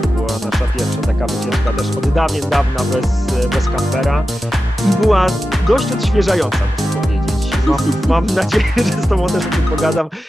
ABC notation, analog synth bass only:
X:1
M:4/4
L:1/16
Q:"Swing 16ths" 1/4=120
K:Fdor
V:1 name="Analog synth bass" clef=bass
A,,, z A,, A,, A,,, z A,, z A,,, z A,,2 A,,, z A,, z | G,,, z G,, G,, G,,, z G,, z G,,, z G,, G,,, G,,, z G,, z | B,,, z B,, B,, B,,, z B,, z B,,, z B,, B,,, B,,, z B,, z | A,,, z A,, A,, A,,, z A,, z A,,, z A,, A,,, A,,, z A,, z |
A,,, z A,, A,, A,,, z A,, z A,,, z A,, A,,, A,,, z A,, z |]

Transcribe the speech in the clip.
To była nasza pierwsza taka wycieczka też od dawien dawna bez, bez kampera i była dość odświeżająca, muszę powiedzieć. Mam, mam nadzieję, że z Tobą też o tym pogadam,